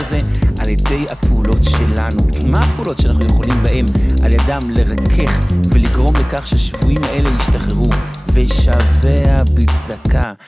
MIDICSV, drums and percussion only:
0, 0, Header, 1, 2, 480
1, 0, Start_track
1, 0, Key_signature, -2, "minor"
1, 0, Tempo, 441176
1, 460, Time_signature, 4, 2, 24, 8
1, 11134, End_track
2, 0, Start_track
2, 0, Title_t, "Drums"
2, 137, Note_on_c, 9, 36, 64
2, 137, Note_on_c, 9, 42, 48
2, 221, Note_off_c, 9, 42, 0
2, 221, Note_on_c, 9, 42, 86
2, 245, Note_off_c, 9, 36, 0
2, 330, Note_off_c, 9, 42, 0
2, 377, Note_on_c, 9, 42, 60
2, 461, Note_on_c, 9, 36, 116
2, 485, Note_off_c, 9, 42, 0
2, 570, Note_off_c, 9, 36, 0
2, 617, Note_on_c, 9, 42, 52
2, 701, Note_off_c, 9, 42, 0
2, 701, Note_on_c, 9, 42, 96
2, 810, Note_off_c, 9, 42, 0
2, 857, Note_on_c, 9, 42, 66
2, 940, Note_on_c, 9, 39, 116
2, 966, Note_off_c, 9, 42, 0
2, 1049, Note_off_c, 9, 39, 0
2, 1180, Note_on_c, 9, 42, 87
2, 1288, Note_off_c, 9, 42, 0
2, 1335, Note_on_c, 9, 42, 63
2, 1336, Note_on_c, 9, 36, 104
2, 1444, Note_off_c, 9, 42, 0
2, 1445, Note_off_c, 9, 36, 0
2, 1575, Note_on_c, 9, 37, 62
2, 1659, Note_on_c, 9, 42, 94
2, 1660, Note_on_c, 9, 36, 105
2, 1684, Note_off_c, 9, 37, 0
2, 1768, Note_off_c, 9, 42, 0
2, 1769, Note_off_c, 9, 36, 0
2, 1814, Note_on_c, 9, 37, 64
2, 1814, Note_on_c, 9, 42, 66
2, 1898, Note_on_c, 9, 39, 116
2, 1923, Note_off_c, 9, 37, 0
2, 1923, Note_off_c, 9, 42, 0
2, 2007, Note_off_c, 9, 39, 0
2, 2054, Note_on_c, 9, 42, 50
2, 2138, Note_off_c, 9, 42, 0
2, 2138, Note_on_c, 9, 42, 86
2, 2247, Note_off_c, 9, 42, 0
2, 2294, Note_on_c, 9, 42, 63
2, 2379, Note_on_c, 9, 36, 111
2, 2403, Note_off_c, 9, 42, 0
2, 2488, Note_off_c, 9, 36, 0
2, 2535, Note_on_c, 9, 42, 54
2, 2619, Note_off_c, 9, 42, 0
2, 2619, Note_on_c, 9, 42, 101
2, 2728, Note_off_c, 9, 42, 0
2, 2776, Note_on_c, 9, 42, 66
2, 2859, Note_on_c, 9, 39, 115
2, 2884, Note_off_c, 9, 42, 0
2, 2968, Note_off_c, 9, 39, 0
2, 3098, Note_on_c, 9, 42, 92
2, 3207, Note_off_c, 9, 42, 0
2, 3255, Note_on_c, 9, 36, 105
2, 3255, Note_on_c, 9, 42, 64
2, 3363, Note_off_c, 9, 42, 0
2, 3364, Note_off_c, 9, 36, 0
2, 3494, Note_on_c, 9, 37, 61
2, 3494, Note_on_c, 9, 42, 36
2, 3578, Note_off_c, 9, 42, 0
2, 3578, Note_on_c, 9, 42, 102
2, 3579, Note_on_c, 9, 36, 101
2, 3603, Note_off_c, 9, 37, 0
2, 3687, Note_off_c, 9, 42, 0
2, 3688, Note_off_c, 9, 36, 0
2, 3735, Note_on_c, 9, 37, 62
2, 3735, Note_on_c, 9, 42, 68
2, 3818, Note_on_c, 9, 39, 112
2, 3844, Note_off_c, 9, 37, 0
2, 3844, Note_off_c, 9, 42, 0
2, 3926, Note_off_c, 9, 39, 0
2, 3975, Note_on_c, 9, 36, 58
2, 3976, Note_on_c, 9, 42, 52
2, 4060, Note_off_c, 9, 42, 0
2, 4060, Note_on_c, 9, 42, 91
2, 4084, Note_off_c, 9, 36, 0
2, 4168, Note_off_c, 9, 42, 0
2, 4217, Note_on_c, 9, 42, 68
2, 4299, Note_on_c, 9, 36, 107
2, 4326, Note_off_c, 9, 42, 0
2, 4408, Note_off_c, 9, 36, 0
2, 4457, Note_on_c, 9, 42, 56
2, 4541, Note_off_c, 9, 42, 0
2, 4541, Note_on_c, 9, 42, 107
2, 4650, Note_off_c, 9, 42, 0
2, 4696, Note_on_c, 9, 42, 66
2, 4780, Note_on_c, 9, 39, 114
2, 4805, Note_off_c, 9, 42, 0
2, 4889, Note_off_c, 9, 39, 0
2, 5020, Note_on_c, 9, 42, 96
2, 5129, Note_off_c, 9, 42, 0
2, 5175, Note_on_c, 9, 36, 103
2, 5177, Note_on_c, 9, 42, 66
2, 5284, Note_off_c, 9, 36, 0
2, 5286, Note_off_c, 9, 42, 0
2, 5417, Note_on_c, 9, 37, 64
2, 5500, Note_on_c, 9, 36, 102
2, 5500, Note_on_c, 9, 42, 105
2, 5525, Note_off_c, 9, 37, 0
2, 5609, Note_off_c, 9, 36, 0
2, 5609, Note_off_c, 9, 42, 0
2, 5657, Note_on_c, 9, 37, 65
2, 5657, Note_on_c, 9, 42, 68
2, 5740, Note_on_c, 9, 39, 106
2, 5766, Note_off_c, 9, 37, 0
2, 5766, Note_off_c, 9, 42, 0
2, 5849, Note_off_c, 9, 39, 0
2, 5895, Note_on_c, 9, 42, 53
2, 5980, Note_off_c, 9, 42, 0
2, 5980, Note_on_c, 9, 42, 93
2, 6088, Note_off_c, 9, 42, 0
2, 6135, Note_on_c, 9, 42, 67
2, 6220, Note_on_c, 9, 36, 110
2, 6243, Note_off_c, 9, 42, 0
2, 6329, Note_off_c, 9, 36, 0
2, 6374, Note_on_c, 9, 39, 58
2, 6374, Note_on_c, 9, 42, 55
2, 6459, Note_off_c, 9, 42, 0
2, 6459, Note_on_c, 9, 42, 112
2, 6483, Note_off_c, 9, 39, 0
2, 6567, Note_off_c, 9, 42, 0
2, 6614, Note_on_c, 9, 42, 65
2, 6699, Note_on_c, 9, 39, 114
2, 6722, Note_off_c, 9, 42, 0
2, 6808, Note_off_c, 9, 39, 0
2, 6855, Note_on_c, 9, 42, 38
2, 6940, Note_off_c, 9, 42, 0
2, 6940, Note_on_c, 9, 42, 95
2, 7048, Note_off_c, 9, 42, 0
2, 7095, Note_on_c, 9, 42, 66
2, 7096, Note_on_c, 9, 36, 105
2, 7204, Note_off_c, 9, 42, 0
2, 7205, Note_off_c, 9, 36, 0
2, 7335, Note_on_c, 9, 37, 64
2, 7335, Note_on_c, 9, 42, 37
2, 7418, Note_off_c, 9, 42, 0
2, 7418, Note_on_c, 9, 42, 110
2, 7420, Note_on_c, 9, 36, 100
2, 7444, Note_off_c, 9, 37, 0
2, 7527, Note_off_c, 9, 42, 0
2, 7529, Note_off_c, 9, 36, 0
2, 7576, Note_on_c, 9, 37, 68
2, 7576, Note_on_c, 9, 42, 67
2, 7659, Note_on_c, 9, 39, 111
2, 7684, Note_off_c, 9, 37, 0
2, 7684, Note_off_c, 9, 42, 0
2, 7768, Note_off_c, 9, 39, 0
2, 7816, Note_on_c, 9, 36, 59
2, 7816, Note_on_c, 9, 42, 54
2, 7900, Note_off_c, 9, 42, 0
2, 7900, Note_on_c, 9, 39, 84
2, 7900, Note_on_c, 9, 42, 96
2, 7925, Note_off_c, 9, 36, 0
2, 8009, Note_off_c, 9, 39, 0
2, 8009, Note_off_c, 9, 42, 0
2, 8056, Note_on_c, 9, 39, 95
2, 8056, Note_on_c, 9, 42, 67
2, 8140, Note_on_c, 9, 36, 114
2, 8165, Note_off_c, 9, 39, 0
2, 8165, Note_off_c, 9, 42, 0
2, 8249, Note_off_c, 9, 36, 0
2, 8296, Note_on_c, 9, 42, 52
2, 8378, Note_off_c, 9, 42, 0
2, 8378, Note_on_c, 9, 42, 107
2, 8487, Note_off_c, 9, 42, 0
2, 8535, Note_on_c, 9, 42, 65
2, 8619, Note_on_c, 9, 39, 121
2, 8644, Note_off_c, 9, 42, 0
2, 8728, Note_off_c, 9, 39, 0
2, 8860, Note_on_c, 9, 42, 93
2, 8969, Note_off_c, 9, 42, 0
2, 9016, Note_on_c, 9, 36, 105
2, 9017, Note_on_c, 9, 42, 61
2, 9125, Note_off_c, 9, 36, 0
2, 9126, Note_off_c, 9, 42, 0
2, 9255, Note_on_c, 9, 37, 70
2, 9339, Note_on_c, 9, 42, 105
2, 9341, Note_on_c, 9, 36, 109
2, 9364, Note_off_c, 9, 37, 0
2, 9448, Note_off_c, 9, 42, 0
2, 9449, Note_off_c, 9, 36, 0
2, 9496, Note_on_c, 9, 37, 70
2, 9496, Note_on_c, 9, 42, 67
2, 9580, Note_on_c, 9, 39, 115
2, 9605, Note_off_c, 9, 37, 0
2, 9605, Note_off_c, 9, 42, 0
2, 9689, Note_off_c, 9, 39, 0
2, 9737, Note_on_c, 9, 42, 52
2, 9821, Note_off_c, 9, 42, 0
2, 9821, Note_on_c, 9, 42, 95
2, 9930, Note_off_c, 9, 42, 0
2, 9976, Note_on_c, 9, 42, 64
2, 10061, Note_on_c, 9, 36, 119
2, 10085, Note_off_c, 9, 42, 0
2, 10169, Note_off_c, 9, 36, 0
2, 10216, Note_on_c, 9, 42, 49
2, 10300, Note_off_c, 9, 42, 0
2, 10300, Note_on_c, 9, 42, 104
2, 10409, Note_off_c, 9, 42, 0
2, 10458, Note_on_c, 9, 42, 62
2, 10540, Note_on_c, 9, 39, 122
2, 10566, Note_off_c, 9, 42, 0
2, 10649, Note_off_c, 9, 39, 0
2, 10781, Note_on_c, 9, 42, 93
2, 10889, Note_off_c, 9, 42, 0
2, 10936, Note_on_c, 9, 42, 59
2, 10937, Note_on_c, 9, 36, 109
2, 11045, Note_off_c, 9, 36, 0
2, 11045, Note_off_c, 9, 42, 0
2, 11134, End_track
0, 0, End_of_file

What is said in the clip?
את זה על ידי הפעולות שלנו. מה הפעולות שאנחנו יכולים בהם על ידם לרכך ולגרום לכך שהשבויים האלה ישתחררו? ושבע בצדקה,